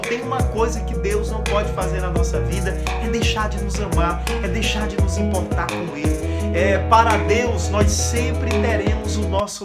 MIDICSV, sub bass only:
0, 0, Header, 1, 2, 480
1, 0, Start_track
1, 0, Key_signature, 5, "major"
1, 0, Tempo, 705882
1, 1469, Time_signature, 4, 2, 24, 8
1, 6393, End_track
2, 0, Start_track
2, 0, Title_t, "Sub bass"
2, 0, Program_c, 0, 38
2, 391, Note_on_c, 0, 35, 90
2, 1173, Note_off_c, 0, 35, 0
2, 1228, Note_on_c, 0, 35, 96
2, 2131, Note_off_c, 0, 35, 0
2, 2309, Note_on_c, 0, 35, 91
2, 2612, Note_off_c, 0, 35, 0
2, 2669, Note_on_c, 0, 35, 98
2, 2754, Note_off_c, 0, 35, 0
2, 2786, Note_on_c, 0, 35, 84
2, 3331, Note_off_c, 0, 35, 0
2, 3390, Note_on_c, 0, 40, 93
2, 3693, Note_off_c, 0, 40, 0
2, 4234, Note_on_c, 0, 40, 91
2, 5015, Note_off_c, 0, 40, 0
2, 5074, Note_on_c, 0, 40, 104
2, 5975, Note_off_c, 0, 40, 0
2, 6153, Note_on_c, 0, 40, 91
2, 6393, Note_off_c, 0, 40, 0
2, 6393, End_track
0, 0, End_of_file